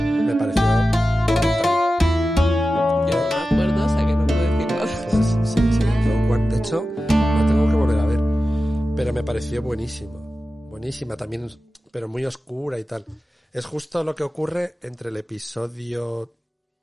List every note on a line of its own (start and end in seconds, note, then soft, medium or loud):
0.00 0.18 D3 soft
0.00 0.31 D4 medium
0.18 0.54 A3 soft
0.31 0.52 C#4 medium
0.55 1.50 A1 medium
0.55 1.26 A3 medium
0.55 0.93 G4 loud
0.93 1.28 F4 medium
1.28 1.36 E4 medium
1.28 1.86 A4 soft
1.28 1.86 C#5 soft
1.28 1.86 E5 soft
1.36 1.42 F4 medium
1.42 1.63 E4 medium
1.64 2.00 F4 medium
2.00 2.25 E2 medium
2.00 2.73 E3 medium
2.00 2.38 E4 medium
2.37 3.10 E2 loud
2.37 3.14 C#4 medium
2.75 3.35 E4 soft
2.75 3.35 A4 soft
2.75 3.36 C#5 soft
3.12 3.31 E4 medium
3.31 6.01 D4 medium
3.51 4.56 D2 medium
3.51 4.26 D3 medium
4.28 4.71 A3 medium
4.28 4.96 D4 soft
4.28 4.96 F4 soft
4.28 4.96 A4 medium
4.69 5.53 F3 medium
5.13 5.42 A1 medium
5.13 6.02 A3 medium
5.57 6.56 A1 medium
5.57 5.79 A#3 loud
5.81 6.70 A3 medium
6.05 6.88 D4 soft
6.05 6.88 F4 soft
6.05 6.89 A4 medium
6.70 7.05 G3 medium
6.97 11.42 D3 medium
7.09 11.54 D2 medium
7.09 11.54 A3 medium
7.09 11.55 D4 medium
7.21 11.66 A3 medium